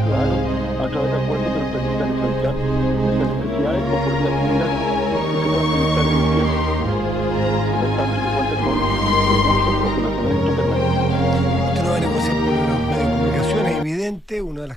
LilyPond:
<<
  \new Staff \with { instrumentName = "Violin section" } { \time 4/4 \key aes \major \tempo 4 = 70 f''8 ees''2. r8 | r8 bes''8 aes''4 des'''4. c'''8 | r8 bes''8 aes''4 c'''4. bes''8 | r8 g''8 f''4 bes''8 g''8 f''8 g''8 | }
  \new Staff \with { instrumentName = "Violin section" } { \time 4/4 \key aes \major << { c''8 c''8 c''8 c''8 c''8 c''8 c''8 c''8 | des''4 des''2 bes'4 | c''4 aes'4 bes'2 | des''8 c''8 des''4 bes'4 des''4 | } \\ { aes'8 aes'8 aes'8 aes'8 aes'8 aes'8 aes'8 aes'8 | bes'2. g'4 | aes'4 ees'8 f'8 g'4 g'8 bes'8~ | bes'4 bes'8 aes'8 g'4 bes'4 | } >> }
  \new Staff \with { instrumentName = "Viola section" } { \time 4/4 \key aes \major << { ees'8 ees'8 ees'8 ees'8 ees'8 ees'8 ees'8 ees'8 | fes'8 f'8 f'8 fes'8 ees'4 des'8 ees'8 | f'2 ees'4 ees'4 | des'2 ees'4 f'4 | } \\ { aes8 aes8 aes8 aes8 aes8 aes8 aes8 aes8 | bes4 aes4 g8 bes4. | aes4 c'4 bes8 aes8 g4 | aes2 bes4 bes4 | } >> }
  \new Staff \with { instrumentName = "Cello section" } { \clef bass \time 4/4 \key aes \major c4 c4 c4 c4 | des2 ees2 | aes,2 g,2 | f,2 ees,2 | }
  \new Staff \with { instrumentName = "Double bass section" } { \clef bass \time 4/4 \key aes \major c,4 c,4 c,4 c,4 | des,2 ees,2 | aes,,2 g,,2 | f,,2 ees,2 | }
>>